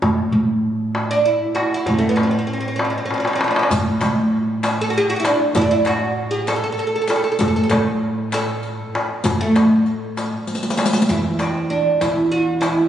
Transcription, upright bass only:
\new Staff \with { instrumentName = "Upright bass" } { \clef bass \time 6/8 \tempo 4. = 65 a,8 a,2 r8 | a,2 r4 | a,8 a,2 r8 | a,2 r4 |
a,8 a,2 r8 | a,2 r4 | e,4. e,4. | }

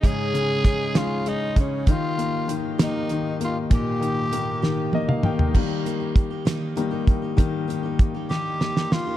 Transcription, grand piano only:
<<
  \new Staff \with { instrumentName = "Grand piano" } { \time 6/8 \key ees \mixolydian \tempo 4. = 65 r2. | r2. | r2 ees''16 f''16 g''8 | r2. |
r2. | }
  \new Staff \with { instrumentName = "Grand piano" } { \clef bass \time 6/8 \key ees \mixolydian <aes, des aes>8 des8 aes8 des8 aes8 des8 | ees8 bes8 ees8 bes8 ees8 bes8 | bes,8 ees8 bes8 ees8 bes8 ees8 | <ees g bes>2 <ees g bes>8 r8 |
<ees g bes>8 r2 r8 | }
>>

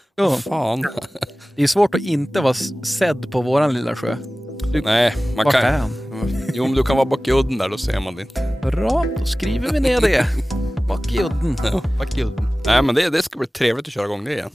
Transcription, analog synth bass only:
\new Staff \with { instrumentName = "Analog synth bass" } { \clef bass \time 4/4 \key a \minor \tempo 4 = 112 r1 | r1 | r8 a,,8 r8 a,,8 r8 a,,8 r8 a,,8 | r8 a,,8 r8 a,,8 r8 a,,8 r8 a,,8 |
r8 a,,8 r8 a,,8 r8 a,,8 r8 a,,8 | r8 a,,8 r8 a,,8 r8 a,,8 r8 a,,8 | }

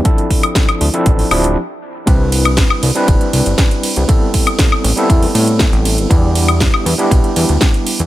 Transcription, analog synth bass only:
\new Staff \with { instrumentName = "Analog synth bass" } { \clef bass \time 4/4 \key c \major \tempo 4 = 119 r4. d,16 r16 a,,16 r16 d,,8 r4 | c,4 r8 c,16 r16 g,,16 r16 c,16 g,,16 r8. c,16 | r4. a,,16 r16 e,16 r16 a,8 r16 a,,8 g,,16 | e,4 r8 e,16 r16 b,,16 r16 e,16 d,16 r8. e,16 | }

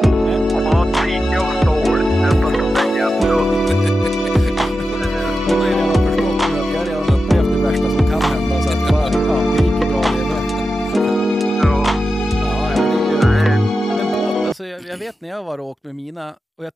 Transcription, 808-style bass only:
\new Staff \with { instrumentName = "808-style bass" } { \clef bass \time 4/4 \key e \dorian \tempo 4 = 66 fis,,8. fis,,8 cis,16 fis,,16 fis,,8 fis,16 fis,,8 r8 e,,8 | g,16. e,,16. e,,8. e,,4 e,,4~ e,,16 e,,16 | g,,8. g,,8 d,8 g,,8. g,,4. | r8. gis,,8. gis,,8 r8 gis,8 r4 | }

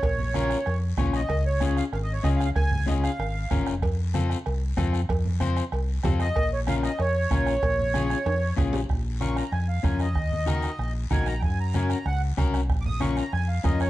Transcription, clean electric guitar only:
\new Staff \with { instrumentName = "Clean electric guitar" } { \time 4/4 \key bes \minor \tempo 4 = 190 r4 <des' f' bes'>8 r4. <des' f' des''>8 r8 | r4 <des' f' aes'>8 r4. <des' f' aes'>8 r8 | r4 <des' f' aes'>8 r4. <des' f' bes'>8 r8 | r4 <c' f' a'>8 r4. <c' f' a'>8 r8 |
r4 <c' f' c''>8 r4. <c' f' a'>8 r8 | r4 <des' f' bes'>8 r4. <des' f' bes'>8 r8 | r4 <des' f' aes'>8 r4. <des' f' aes'>8 r8 | r4 <des' f' bes'>8 r4. <des' f' bes'>8 r8 |
r4 <ees' ges' bes'>8 r4. <ees' ges' bes'>8 r8 | r4 <des' ges' bes'>8 r4. <des' ges' bes'>8 r8 | r4 <des' f' bes'>8 r4. <des' f' bes'>8 r8 | }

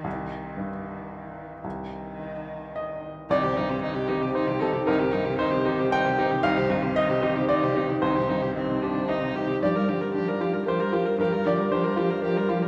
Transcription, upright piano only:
\new Staff \with { instrumentName = "Upright piano" } { \time 3/4 \key c \minor \tempo 4 = 114 << { r2. | r2 ees''4 | d''2 r8 a'8 | bes'4 c''4 g''4 |
f''4 ees''4 d''4 | c''2 ees''4 | d''2 c''4 | bes'8 d''8 c''4 r4 | } \\ { <c, ees'>4 g,2 | c,4 ees'2 | c,8 g,8 ees'8 g'8 c''8 g'8 | c,8 g,8 ees'8 g'8 c''8 g'8 |
c,8 g,8 ees'8 g'8 c''8 g'8 | c,8 g,8 ees'8 g'8 c''8 g'8 | g,8 d8 d'8 f'8 bes'8 f'8 | g,8 d8 d'8 f'8 bes'8 f'8 | } >> }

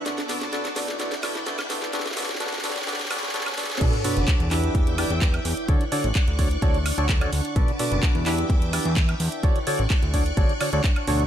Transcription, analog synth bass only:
\new Staff \with { instrumentName = "Analog synth bass" } { \clef bass \time 4/4 \key d \major \tempo 4 = 128 r1 | r1 | b,,16 r8 fis,,16 r16 e,8. e,8. e,8. e,16 r16 | d,16 r8 a,,16 r16 d,8. d,8. d,8. d,16 r16 |
b,,16 r8 fis,,16 r16 e,8. e,8. e,8. e,16 r16 | d,16 r8 a,,16 r16 d,8. a,,16 r8 d,16 r8 d,16 r16 | }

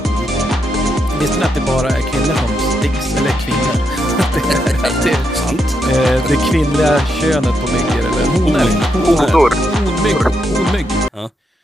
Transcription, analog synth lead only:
\new Staff \with { instrumentName = "Analog synth lead" } { \time 4/4 \key f \dorian \tempo 4 = 130 c'''8 d'''8 r16 c'''4 d'''16 ees'''8 r16 d'''16 r8 | c'''8 ees'''8 r16 c'''4 ees'''16 r16 c'''16 r8 c'''8 | c'''8 d'''8 r16 c'''4 d'''16 f'''8 r16 d'''16 r8 | c'''8 d'''8 r16 c'''4 d'''16 ees'''8 r16 d'''16 r8 |
c'''8 d'''8 r16 c'''4 d'''16 ees'''8 r16 d'''16 r8 | c'''8 ees'''8 r16 c'''4 ees'''16 r16 c'''16 r8 c'''8 | }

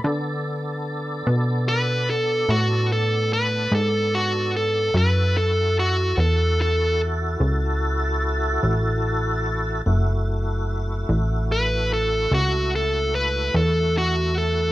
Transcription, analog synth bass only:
\new Staff \with { instrumentName = "Analog synth bass" } { \clef bass \time 12/8 \key fis \minor \tempo 4. = 49 d4. b,4. a,4. gis,4. | fis,4. e,4. cis,4. a,,4. | fis,,4. a,,4. cis,4. e,4. | }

